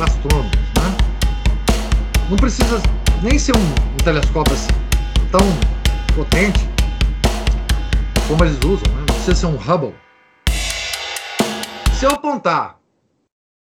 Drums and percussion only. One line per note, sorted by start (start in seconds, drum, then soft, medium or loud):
0.07 kick medium
0.30 kick loud
0.30 ride bell medium
0.53 kick medium
0.76 kick loud
0.76 snare loud
0.76 ride bell medium
0.99 kick medium
1.22 kick loud
1.22 ride bell medium
1.46 kick medium
1.68 kick loud
1.68 snare loud
1.68 ride bell medium
1.92 kick medium
2.14 kick loud
2.14 ride bell medium
2.38 kick medium
2.60 kick loud
2.60 snare loud
2.60 ride bell medium
2.84 kick medium
3.06 kick loud
3.06 ride bell medium
3.31 kick medium
3.54 kick loud
3.54 snare loud
3.54 ride bell medium
3.77 kick medium
3.99 kick loud
3.99 ride bell medium
4.23 kick medium
4.46 kick loud
4.46 snare loud
4.46 ride bell medium
4.69 kick medium
4.92 kick loud
4.92 ride bell medium
5.16 kick medium
5.39 kick loud
5.39 snare loud
5.39 ride bell medium
5.62 kick medium
5.85 kick loud
5.85 ride bell medium
6.09 kick medium
6.32 kick loud
6.32 snare loud
6.32 ride bell medium
6.55 kick medium
6.78 kick loud
6.78 ride bell medium
7.01 kick medium
7.24 kick loud
7.24 snare loud
7.24 ride bell medium
7.47 kick medium
7.69 kick loud
7.69 ride bell medium
7.93 kick medium
8.16 kick loud
8.16 snare loud
8.16 ride bell medium
8.39 kick loud
8.62 kick loud
8.62 ride bell medium
8.85 kick medium
9.08 kick loud
9.08 snare loud
9.08 ride bell medium
9.31 kick medium
10.47 kick loud
10.47 crash loud
10.70 ride medium
10.93 ride medium
11.16 ride medium
11.39 snare loud
11.39 ride loud
11.63 ride medium
11.86 kick medium
11.86 ride loud
12.10 ride medium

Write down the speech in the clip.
astrônomos, né? Não precisa nem ser um, um telescópio assim, tão potente, é como eles usam, né? Não precisa ser um Hubble, se eu apontar